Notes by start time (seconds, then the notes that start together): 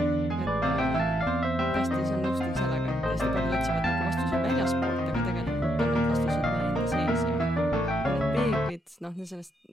Already playing: E2 D3 D4
0.00 D5
0.30 G#3 G#4 G#5
0.45 A1 B4 D5
0.62 C3 C4 C5 D5 F5
0.78 C3 C4 C5 E5 G5
0.94 E3 E4 E5
1.00 F5 A5
1.21 D5 F5
1.26 E2 C4 C5 C6
1.43 C5 E5
1.59 G3 G4 C5 E5 G5
1.75 F2 C4 C5 E5 G5 C6
1.91 D#3 D#4 C5 D#5
2.24 C4 C5 C6
2.40 F3 F4 F5
2.55 C2 C3 C4 C5
2.88 D#3 D#4 D#5
3.03 A1 A4 C5 D#5
3.20 C3 C4 A#4 C5 D5 D#5
3.36 C3 C4 C5 E5
3.52 E5 G5
3.68 E3 E4 E5
3.84 E2 G3 G4 F5 G5 A5
4.01 E3 E4 E5
4.17 C4 C5 C6
4.32 F2 E3 E4 C5 E5
4.49 C3 C4 C5
4.65 C5 F5
4.82 F3 F4 C5 D#5 F5
4.98 D#3 D#4 D#5
5.13 A#1 A#2 A#3 A#4
5.46 C#2 D3 D4 D5
5.62 D#2 C#5 E5
5.79 A#2 A#3 A#4 D5
5.95 A#2 A#3 A#4
6.11 C5 D#5
6.27 D3 D4 D5 D#5 G5
6.43 A#1 D#3 D#4 D5 D#5 F5
6.59 D3 D4 D5
6.75 A#3 A#4 C5 D#5 A#5
6.91 E2 D3 D4 D5 D#5 G5
7.07 A#2 A#3 A#4 E5
7.40 E3 E4 E5
7.49 E5
7.56 D3 D4 A#4 D5
7.72 A1 A2 A3 A4
7.88 E5 G5
8.04 C#2 C#3 C#4 C#5 D5 F5
8.20 D2 C#5 E5
8.37 A2 A3 A4 A#4 D5
8.52 A2 A3 A4 C5 E5